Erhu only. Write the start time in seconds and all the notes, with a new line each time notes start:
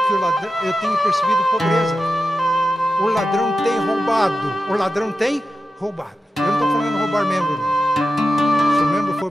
Already playing: C5
0.37 G5
0.43 E5
0.84 D5
1.23 C5
1.61 E5
2.01 D5
2.39 C5
2.79 C5
3.20 G4
6.40 D5
6.62 C5
6.80 E5
7.19 D5
7.40 C5
7.59 C5
8.00 D5
9.18 E5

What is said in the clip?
que o ladrão, eu tenho percebido pobreza. O ladrão tem roubado. O ladrão tem roubado. Eu não estou falando roubar membro, não. Se o membro for